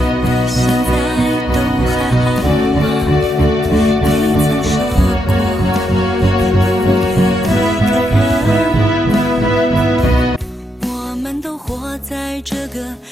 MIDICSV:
0, 0, Header, 1, 8, 480
1, 0, Start_track
1, 0, Tempo, 632244
1, 1855, Time_signature, 4, 2, 24, 8
1, 7868, End_track
2, 0, Start_track
2, 0, Title_t, "Violin section"
2, 0, Program_c, 0, 48
2, 0, Note_on_c, 0, 75, 36
2, 179, Note_off_c, 0, 75, 0
2, 189, Note_on_c, 0, 75, 29
2, 416, Note_off_c, 0, 75, 0
2, 425, Note_on_c, 0, 75, 33
2, 651, Note_off_c, 0, 75, 0
2, 660, Note_on_c, 0, 75, 30
2, 883, Note_off_c, 0, 75, 0
2, 893, Note_on_c, 0, 75, 34
2, 1123, Note_off_c, 0, 75, 0
2, 1132, Note_on_c, 0, 75, 32
2, 1365, Note_off_c, 0, 75, 0
2, 1374, Note_on_c, 0, 75, 35
2, 1606, Note_off_c, 0, 75, 0
2, 1615, Note_on_c, 0, 75, 33
2, 1850, Note_off_c, 0, 75, 0
2, 1864, Note_on_c, 0, 74, 37
2, 2087, Note_off_c, 0, 74, 0
2, 2096, Note_on_c, 0, 74, 33
2, 2331, Note_off_c, 0, 74, 0
2, 2342, Note_on_c, 0, 74, 34
2, 2567, Note_off_c, 0, 74, 0
2, 2576, Note_on_c, 0, 74, 36
2, 2809, Note_off_c, 0, 74, 0
2, 2819, Note_on_c, 0, 74, 41
2, 3051, Note_off_c, 0, 74, 0
2, 3060, Note_on_c, 0, 74, 38
2, 3281, Note_off_c, 0, 74, 0
2, 3290, Note_on_c, 0, 74, 38
2, 3520, Note_off_c, 0, 74, 0
2, 3529, Note_on_c, 0, 74, 40
2, 3767, Note_off_c, 0, 74, 0
2, 3767, Note_on_c, 0, 73, 43
2, 3998, Note_off_c, 0, 73, 0
2, 4008, Note_on_c, 0, 73, 38
2, 4239, Note_off_c, 0, 73, 0
2, 4248, Note_on_c, 0, 73, 40
2, 4480, Note_off_c, 0, 73, 0
2, 4489, Note_on_c, 0, 73, 40
2, 4712, Note_off_c, 0, 73, 0
2, 4721, Note_on_c, 0, 73, 46
2, 4949, Note_off_c, 0, 73, 0
2, 4958, Note_on_c, 0, 73, 37
2, 5191, Note_off_c, 0, 73, 0
2, 5201, Note_on_c, 0, 73, 46
2, 5436, Note_off_c, 0, 73, 0
2, 5445, Note_on_c, 0, 73, 43
2, 5685, Note_off_c, 0, 73, 0
2, 5694, Note_on_c, 0, 76, 47
2, 5917, Note_off_c, 0, 76, 0
2, 5926, Note_on_c, 0, 76, 39
2, 6152, Note_off_c, 0, 76, 0
2, 6161, Note_on_c, 0, 76, 46
2, 6405, Note_off_c, 0, 76, 0
2, 6416, Note_on_c, 0, 76, 42
2, 6634, Note_off_c, 0, 76, 0
2, 6643, Note_on_c, 0, 76, 44
2, 6880, Note_off_c, 0, 76, 0
2, 6889, Note_on_c, 0, 76, 43
2, 7129, Note_off_c, 0, 76, 0
2, 7138, Note_on_c, 0, 76, 48
2, 7371, Note_off_c, 0, 76, 0
2, 7380, Note_on_c, 0, 76, 44
2, 7617, Note_off_c, 0, 76, 0
2, 7618, Note_on_c, 0, 75, 46
2, 7852, Note_off_c, 0, 75, 0
2, 7868, End_track
3, 0, Start_track
3, 0, Title_t, "Violin section"
3, 0, Program_c, 1, 48
3, 0, Note_on_c, 1, 66, 33
3, 168, Note_off_c, 1, 66, 0
3, 177, Note_on_c, 1, 66, 33
3, 410, Note_off_c, 1, 66, 0
3, 420, Note_on_c, 1, 66, 32
3, 644, Note_off_c, 1, 66, 0
3, 653, Note_on_c, 1, 66, 33
3, 890, Note_off_c, 1, 66, 0
3, 903, Note_on_c, 1, 66, 36
3, 1124, Note_off_c, 1, 66, 0
3, 1133, Note_on_c, 1, 66, 32
3, 1356, Note_off_c, 1, 66, 0
3, 1366, Note_on_c, 1, 66, 34
3, 1600, Note_off_c, 1, 66, 0
3, 1609, Note_on_c, 1, 66, 33
3, 1837, Note_off_c, 1, 66, 0
3, 1846, Note_on_c, 1, 66, 40
3, 2076, Note_off_c, 1, 66, 0
3, 2085, Note_on_c, 1, 66, 35
3, 2314, Note_off_c, 1, 66, 0
3, 2323, Note_on_c, 1, 66, 35
3, 2553, Note_off_c, 1, 66, 0
3, 2563, Note_on_c, 1, 66, 38
3, 2801, Note_off_c, 1, 66, 0
3, 2810, Note_on_c, 1, 66, 43
3, 3048, Note_off_c, 1, 66, 0
3, 3058, Note_on_c, 1, 66, 36
3, 3280, Note_off_c, 1, 66, 0
3, 3289, Note_on_c, 1, 66, 35
3, 3526, Note_off_c, 1, 66, 0
3, 3535, Note_on_c, 1, 66, 36
3, 3756, Note_off_c, 1, 66, 0
3, 3765, Note_on_c, 1, 66, 41
3, 3998, Note_off_c, 1, 66, 0
3, 4007, Note_on_c, 1, 66, 41
3, 4240, Note_off_c, 1, 66, 0
3, 4249, Note_on_c, 1, 66, 37
3, 4479, Note_off_c, 1, 66, 0
3, 4488, Note_on_c, 1, 66, 38
3, 4714, Note_off_c, 1, 66, 0
3, 4723, Note_on_c, 1, 66, 45
3, 4948, Note_off_c, 1, 66, 0
3, 4957, Note_on_c, 1, 66, 37
3, 5187, Note_off_c, 1, 66, 0
3, 5196, Note_on_c, 1, 66, 44
3, 5438, Note_off_c, 1, 66, 0
3, 5447, Note_on_c, 1, 66, 44
3, 5684, Note_on_c, 1, 64, 51
3, 5686, Note_off_c, 1, 66, 0
3, 5913, Note_off_c, 1, 64, 0
3, 5922, Note_on_c, 1, 64, 43
3, 6165, Note_off_c, 1, 64, 0
3, 6180, Note_on_c, 1, 64, 40
3, 6402, Note_off_c, 1, 64, 0
3, 6411, Note_on_c, 1, 64, 46
3, 6643, Note_off_c, 1, 64, 0
3, 6652, Note_on_c, 1, 64, 49
3, 6888, Note_off_c, 1, 64, 0
3, 6897, Note_on_c, 1, 64, 42
3, 7121, Note_off_c, 1, 64, 0
3, 7130, Note_on_c, 1, 64, 42
3, 7371, Note_off_c, 1, 64, 0
3, 7379, Note_on_c, 1, 64, 42
3, 7616, Note_off_c, 1, 64, 0
3, 7621, Note_on_c, 1, 66, 49
3, 7858, Note_off_c, 1, 66, 0
3, 7868, End_track
4, 0, Start_track
4, 0, Title_t, "French horn section"
4, 0, Program_c, 2, 60
4, 0, Note_on_c, 2, 59, 35
4, 0, Note_on_c, 2, 63, 38
4, 1856, Note_off_c, 2, 63, 0
4, 1858, Note_on_c, 2, 66, 41
4, 1859, Note_off_c, 2, 59, 0
4, 1859, Note_on_c, 2, 57, 42
4, 3656, Note_off_c, 2, 57, 0
4, 3656, Note_off_c, 2, 66, 0
4, 3785, Note_on_c, 2, 66, 51
4, 3787, Note_on_c, 2, 58, 50
4, 5668, Note_off_c, 2, 66, 0
4, 5669, Note_off_c, 2, 58, 0
4, 5696, Note_on_c, 2, 64, 60
4, 5700, Note_on_c, 2, 59, 56
4, 7593, Note_off_c, 2, 64, 0
4, 7621, Note_on_c, 2, 63, 59
4, 7868, Note_off_c, 2, 59, 0
4, 7868, Note_off_c, 2, 63, 0
4, 7868, End_track
5, 0, Start_track
5, 0, Title_t, "Viola section"
5, 0, Program_c, 3, 48
5, 0, Note_on_c, 3, 59, 35
5, 172, Note_off_c, 3, 59, 0
5, 183, Note_on_c, 3, 59, 32
5, 410, Note_off_c, 3, 59, 0
5, 420, Note_on_c, 3, 59, 33
5, 651, Note_off_c, 3, 59, 0
5, 660, Note_on_c, 3, 59, 35
5, 887, Note_off_c, 3, 59, 0
5, 896, Note_on_c, 3, 59, 35
5, 1128, Note_off_c, 3, 59, 0
5, 1137, Note_on_c, 3, 59, 33
5, 1371, Note_off_c, 3, 59, 0
5, 1380, Note_on_c, 3, 59, 37
5, 1613, Note_off_c, 3, 59, 0
5, 1621, Note_on_c, 3, 59, 33
5, 1853, Note_off_c, 3, 59, 0
5, 1858, Note_on_c, 3, 57, 39
5, 2091, Note_off_c, 3, 57, 0
5, 2104, Note_on_c, 3, 57, 35
5, 2331, Note_off_c, 3, 57, 0
5, 2340, Note_on_c, 3, 57, 36
5, 2569, Note_off_c, 3, 57, 0
5, 2578, Note_on_c, 3, 57, 38
5, 2812, Note_off_c, 3, 57, 0
5, 2821, Note_on_c, 3, 57, 39
5, 3047, Note_off_c, 3, 57, 0
5, 3056, Note_on_c, 3, 57, 39
5, 3285, Note_off_c, 3, 57, 0
5, 3294, Note_on_c, 3, 57, 38
5, 3521, Note_off_c, 3, 57, 0
5, 3530, Note_on_c, 3, 57, 35
5, 3767, Note_off_c, 3, 57, 0
5, 3775, Note_on_c, 3, 58, 44
5, 4008, Note_off_c, 3, 58, 0
5, 4017, Note_on_c, 3, 58, 38
5, 4248, Note_off_c, 3, 58, 0
5, 4257, Note_on_c, 3, 58, 41
5, 4489, Note_off_c, 3, 58, 0
5, 4501, Note_on_c, 3, 58, 39
5, 4731, Note_off_c, 3, 58, 0
5, 4741, Note_on_c, 3, 58, 44
5, 4969, Note_off_c, 3, 58, 0
5, 4979, Note_on_c, 3, 58, 41
5, 5210, Note_off_c, 3, 58, 0
5, 5219, Note_on_c, 3, 58, 44
5, 5449, Note_off_c, 3, 58, 0
5, 5459, Note_on_c, 3, 58, 43
5, 5692, Note_off_c, 3, 58, 0
5, 5698, Note_on_c, 3, 59, 51
5, 5930, Note_off_c, 3, 59, 0
5, 5939, Note_on_c, 3, 59, 42
5, 6170, Note_off_c, 3, 59, 0
5, 6180, Note_on_c, 3, 59, 44
5, 6415, Note_off_c, 3, 59, 0
5, 6423, Note_on_c, 3, 59, 45
5, 6657, Note_off_c, 3, 59, 0
5, 6670, Note_on_c, 3, 59, 47
5, 6900, Note_off_c, 3, 59, 0
5, 6913, Note_on_c, 3, 59, 44
5, 7132, Note_off_c, 3, 59, 0
5, 7141, Note_on_c, 3, 59, 48
5, 7376, Note_off_c, 3, 59, 0
5, 7393, Note_on_c, 3, 59, 39
5, 7618, Note_off_c, 3, 59, 0
5, 7627, Note_on_c, 3, 59, 51
5, 7853, Note_off_c, 3, 59, 0
5, 7868, End_track
6, 0, Start_track
6, 0, Title_t, "Cello section"
6, 0, Program_c, 4, 48
6, 173, Note_on_c, 4, 47, 34
6, 234, Note_off_c, 4, 47, 0
6, 419, Note_on_c, 4, 47, 31
6, 480, Note_off_c, 4, 47, 0
6, 661, Note_on_c, 4, 47, 37
6, 722, Note_off_c, 4, 47, 0
6, 894, Note_on_c, 4, 47, 43
6, 955, Note_off_c, 4, 47, 0
6, 1134, Note_on_c, 4, 47, 35
6, 1195, Note_off_c, 4, 47, 0
6, 1373, Note_on_c, 4, 47, 38
6, 1434, Note_off_c, 4, 47, 0
6, 1607, Note_on_c, 4, 47, 34
6, 1668, Note_off_c, 4, 47, 0
6, 1847, Note_on_c, 4, 50, 42
6, 1907, Note_off_c, 4, 50, 0
6, 2087, Note_on_c, 4, 50, 37
6, 2148, Note_off_c, 4, 50, 0
6, 2325, Note_on_c, 4, 50, 38
6, 2385, Note_off_c, 4, 50, 0
6, 2567, Note_on_c, 4, 50, 41
6, 2627, Note_off_c, 4, 50, 0
6, 2808, Note_on_c, 4, 50, 45
6, 2869, Note_off_c, 4, 50, 0
6, 3051, Note_on_c, 4, 50, 43
6, 3112, Note_off_c, 4, 50, 0
6, 3294, Note_on_c, 4, 50, 42
6, 3355, Note_off_c, 4, 50, 0
6, 3530, Note_on_c, 4, 50, 43
6, 3590, Note_off_c, 4, 50, 0
6, 3771, Note_on_c, 4, 42, 50
6, 3831, Note_off_c, 4, 42, 0
6, 4013, Note_on_c, 4, 42, 42
6, 4074, Note_off_c, 4, 42, 0
6, 4244, Note_on_c, 4, 42, 43
6, 4305, Note_off_c, 4, 42, 0
6, 4485, Note_on_c, 4, 42, 44
6, 4546, Note_off_c, 4, 42, 0
6, 4723, Note_on_c, 4, 42, 49
6, 4784, Note_off_c, 4, 42, 0
6, 4961, Note_on_c, 4, 42, 47
6, 5022, Note_off_c, 4, 42, 0
6, 5200, Note_on_c, 4, 42, 50
6, 5261, Note_off_c, 4, 42, 0
6, 5441, Note_on_c, 4, 42, 45
6, 5502, Note_off_c, 4, 42, 0
6, 5682, Note_on_c, 4, 44, 50
6, 5743, Note_off_c, 4, 44, 0
6, 5927, Note_on_c, 4, 44, 46
6, 5988, Note_off_c, 4, 44, 0
6, 6168, Note_on_c, 4, 44, 45
6, 6229, Note_off_c, 4, 44, 0
6, 6413, Note_on_c, 4, 44, 49
6, 6474, Note_off_c, 4, 44, 0
6, 6652, Note_on_c, 4, 44, 55
6, 6713, Note_off_c, 4, 44, 0
6, 6898, Note_on_c, 4, 44, 50
6, 6959, Note_off_c, 4, 44, 0
6, 7136, Note_on_c, 4, 44, 48
6, 7197, Note_off_c, 4, 44, 0
6, 7376, Note_on_c, 4, 44, 47
6, 7437, Note_off_c, 4, 44, 0
6, 7619, Note_on_c, 4, 47, 51
6, 7680, Note_off_c, 4, 47, 0
6, 7868, End_track
7, 0, Start_track
7, 0, Title_t, "Double bass section"
7, 0, Program_c, 5, 48
7, 176, Note_on_c, 5, 35, 33
7, 236, Note_off_c, 5, 35, 0
7, 416, Note_on_c, 5, 35, 34
7, 477, Note_off_c, 5, 35, 0
7, 655, Note_on_c, 5, 35, 37
7, 715, Note_off_c, 5, 35, 0
7, 892, Note_on_c, 5, 35, 42
7, 953, Note_off_c, 5, 35, 0
7, 1129, Note_on_c, 5, 35, 39
7, 1189, Note_off_c, 5, 35, 0
7, 1364, Note_on_c, 5, 35, 39
7, 1425, Note_off_c, 5, 35, 0
7, 1606, Note_on_c, 5, 35, 38
7, 1667, Note_off_c, 5, 35, 0
7, 1848, Note_on_c, 5, 38, 40
7, 1909, Note_off_c, 5, 38, 0
7, 2093, Note_on_c, 5, 38, 40
7, 2153, Note_off_c, 5, 38, 0
7, 2331, Note_on_c, 5, 38, 42
7, 2392, Note_off_c, 5, 38, 0
7, 2578, Note_on_c, 5, 38, 41
7, 2639, Note_off_c, 5, 38, 0
7, 2824, Note_on_c, 5, 38, 42
7, 2885, Note_off_c, 5, 38, 0
7, 3053, Note_on_c, 5, 38, 47
7, 3114, Note_off_c, 5, 38, 0
7, 3300, Note_on_c, 5, 38, 45
7, 3361, Note_off_c, 5, 38, 0
7, 3535, Note_on_c, 5, 38, 42
7, 3596, Note_off_c, 5, 38, 0
7, 3771, Note_on_c, 5, 30, 49
7, 3832, Note_off_c, 5, 30, 0
7, 4008, Note_on_c, 5, 30, 46
7, 4069, Note_off_c, 5, 30, 0
7, 4253, Note_on_c, 5, 30, 47
7, 4314, Note_off_c, 5, 30, 0
7, 4486, Note_on_c, 5, 30, 44
7, 4547, Note_off_c, 5, 30, 0
7, 4722, Note_on_c, 5, 30, 51
7, 4782, Note_off_c, 5, 30, 0
7, 4959, Note_on_c, 5, 30, 46
7, 5020, Note_off_c, 5, 30, 0
7, 5200, Note_on_c, 5, 30, 45
7, 5261, Note_off_c, 5, 30, 0
7, 5444, Note_on_c, 5, 30, 48
7, 5505, Note_off_c, 5, 30, 0
7, 5685, Note_on_c, 5, 32, 51
7, 5746, Note_off_c, 5, 32, 0
7, 5923, Note_on_c, 5, 32, 45
7, 5984, Note_off_c, 5, 32, 0
7, 6163, Note_on_c, 5, 32, 48
7, 6224, Note_off_c, 5, 32, 0
7, 6409, Note_on_c, 5, 32, 47
7, 6470, Note_off_c, 5, 32, 0
7, 6643, Note_on_c, 5, 32, 58
7, 6703, Note_off_c, 5, 32, 0
7, 6889, Note_on_c, 5, 32, 56
7, 6950, Note_off_c, 5, 32, 0
7, 7129, Note_on_c, 5, 32, 49
7, 7190, Note_off_c, 5, 32, 0
7, 7376, Note_on_c, 5, 32, 50
7, 7437, Note_off_c, 5, 32, 0
7, 7614, Note_on_c, 5, 35, 54
7, 7674, Note_off_c, 5, 35, 0
7, 7868, End_track
8, 0, Start_track
8, 0, Title_t, "Taiko and cinematic ensemble drums"
8, 3777, Note_on_c, 9, 41, 46
8, 3853, Note_off_c, 9, 41, 0
8, 7619, Note_on_c, 9, 41, 49
8, 7695, Note_off_c, 9, 41, 0
8, 7868, End_track
0, 0, End_of_file